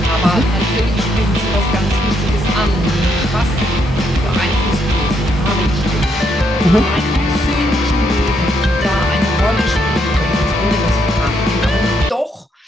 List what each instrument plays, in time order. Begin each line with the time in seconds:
0.03 picked electric bass A1, distorted electric guitar A2 E3 A3, kick, crash
0.22 picked electric bass A1, distorted electric guitar A2 E3, snare
0.42 picked electric bass A1, distorted electric guitar A2 E3, kick, open hi-hat
0.59 picked electric bass A1, distorted electric guitar A2 E3 A3, snare
0.79 picked electric bass A1, distorted electric guitar A2 E3, kick, open hi-hat
0.99 distorted electric guitar A2 E3, snare
1.16 picked electric bass A1, distorted electric guitar A2 E3, kick, open hi-hat
1.35 picked electric bass F#1, distorted electric guitar A2 E3 A3, snare
1.53 picked electric bass G1, distorted electric guitar G2 D3 G3, kick, open hi-hat
1.72 picked electric bass G1, distorted electric guitar G2 D3, snare
1.90 picked electric bass G1, distorted electric guitar G2 D3 G3, kick, open hi-hat
2.10 distorted electric guitar G2 D3, snare
2.29 picked electric bass G1, distorted electric guitar G2 D3, kick, open hi-hat
2.45 distorted electric guitar G2 D3 G3, snare
2.65 picked electric bass G1, distorted electric guitar G2 D3, kick, open hi-hat
2.84 picked electric bass G1, distorted electric guitar G2 D3, snare
3.02 picked electric bass F1, distorted electric guitar F2 C3 F3, kick, crash
3.21 picked electric bass F1, distorted electric guitar F2 C3, snare
3.40 picked electric bass F1, distorted electric guitar F2 C3, kick, open hi-hat
3.58 picked electric bass F1, distorted electric guitar F2 C3 F3, snare
3.77 picked electric bass F1, distorted electric guitar F2 C3, kick, open hi-hat
3.97 distorted electric guitar F2 C3, snare
4.16 picked electric bass F1, distorted electric guitar F2 C3, kick, open hi-hat
4.34 picked electric bass F1, distorted electric guitar F2 C3 F3, snare
4.52 picked electric bass G1, distorted electric guitar G2 D3 G3, kick, open hi-hat
4.71 picked electric bass G1, distorted electric guitar G2 D3, snare
4.90 picked electric bass G1, distorted electric guitar G2 D3 G3, kick, open hi-hat
5.09 distorted electric guitar G2 D3, snare
5.27 picked electric bass G1, distorted electric guitar G2 D3, kick, open hi-hat
5.46 distorted electric guitar G2 D3 G3, snare
5.64 picked electric bass G1, distorted electric guitar G2 D3, kick, snare
5.84 picked electric bass G1, distorted electric guitar G2 D3, snare
6.02 picked electric bass D2, distorted electric guitar D3 A3 D4, lead electric guitar G5, kick, crash
6.20 picked electric bass D2, distorted electric guitar D3 A3 D4, lead electric guitar D5, snare
6.38 picked electric bass A2, distorted electric guitar D3 A3 D4, lead electric guitar C5, kick, crash
6.58 picked electric bass D2, distorted electric guitar D3 A3 D4, lead electric guitar A4, snare
6.69 kick
6.76 picked electric bass D2, distorted electric guitar D3 A3 D4, lead electric guitar G4, kick, crash
6.95 picked electric bass D2, distorted electric guitar D3 A3 D4, lead electric guitar D4, snare
7.14 picked electric bass D2, distorted electric guitar D3 A3 D4, lead electric guitar D4, kick, crash
7.33 picked electric bass D2, distorted electric guitar D3 A3 D4, snare
7.44 kick
7.51 picked electric bass C2, distorted electric guitar C3 G3 C4, kick, crash
7.70 picked electric bass C2, distorted electric guitar C3 G3 C4, snare
7.89 picked electric bass C2, distorted electric guitar C3 G3 C4, kick, crash
8.08 distorted electric guitar C3 G3 C4, snare
8.18 kick
8.27 picked electric bass C2, distorted electric guitar C3 G3 C4, kick, crash
8.45 picked electric bass C2, distorted electric guitar C3 G3 C4, snare
8.64 picked electric bass C2, distorted electric guitar C3 G3 C4, lead electric guitar C5, kick, crash
8.82 picked electric bass C2, distorted electric guitar C3 G3 C4, lead electric guitar D5, snare
8.93 kick
9.02 picked electric bass D2, distorted electric guitar D3 A3 D4, kick, crash
9.20 picked electric bass D2, distorted electric guitar D3 A3 D4, snare
9.38 picked electric bass A2, distorted electric guitar D3 A3 D4, lead electric guitar A4, kick, crash
9.57 picked electric bass D2, distorted electric guitar D3 A3 D4, lead electric guitar C5, snare
9.67 kick
9.75 picked electric bass D2, distorted electric guitar D3 A3 D4, lead electric guitar A4, kick, crash
9.95 picked electric bass D2, distorted electric guitar D3 A3 D4, lead electric guitar C5, snare
10.13 picked electric bass D2, distorted electric guitar D3 A3 D4, lead electric guitar D5, kick, crash
10.32 picked electric bass D2, distorted electric guitar D3 A3 D4, snare
10.42 kick
10.50 picked electric bass A1, distorted electric guitar A2 E3 A3, kick, crash
10.70 picked electric bass A1, distorted electric guitar A2 E3 A3, snare
10.87 picked electric bass A1, distorted electric guitar A2 E3 A3, kick, crash
11.06 distorted electric guitar A2 E3 A3, snare
11.17 kick
11.26 picked electric bass A1, distorted electric guitar A2 E3 A3, kick, crash
11.44 picked electric bass A1, distorted electric guitar A2 E3 A3, snare
11.63 picked electric bass A1, distorted electric guitar A2 E3 A3, lead electric guitar D5, kick, snare
11.82 picked electric bass A1, distorted electric guitar A2 E3 A3, snare
12.01 picked electric bass D2, distorted electric guitar D3 A3 D4, kick, crash